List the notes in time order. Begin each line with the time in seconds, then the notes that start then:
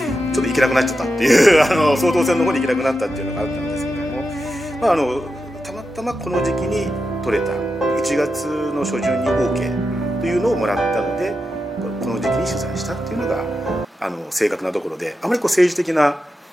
Already playing: B2 G4 F5 G5
0.08 A#1 C4
0.32 A#2
0.56 C5
0.78 E5
1.02 A#3 G5
1.25 C6
1.51 G#1 C4
1.75 G#2
2.00 C5
2.27 F5
2.53 C6
2.80 F5
3.09 G1 D4
3.36 D2
3.64 B4
3.91 D5
4.18 G5
4.45 B5
4.72 G5
4.99 B5
5.27 G5
5.55 D5
5.83 B4
6.10 D2
6.34 C2 E4 G4 C5
6.61 G2
6.86 G3
7.10 E4
7.33 G4 B4
7.59 E4
7.81 E4 G4 C5
8.09 E4
8.34 G4
8.58 E4
8.82 G3
9.02 G2 E5
9.26 B1 G4 B4 D5
9.51 B2
9.77 G3
10.01 D4
10.28 F4
10.53 D4
10.77 F4 B4 D5 G5
11.04 D4
11.28 F4
11.52 D4
11.77 G3
12.01 B2
12.24 C2 G4 C5 E5
12.50 G2
12.74 G3
12.98 C4
13.19 E4 B4
13.45 C4
13.66 A1 F4 A4 C5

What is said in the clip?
ちょっと行けなくなっちゃったっていう あの総統選の方に行けなくなったっていうのがあったんですけども、まあ、あのたまたまこの時期に取れた 1月の初旬に OK というのをもらったので。この時期に取材したっていうのが、あの正確なところであまりこう政治的な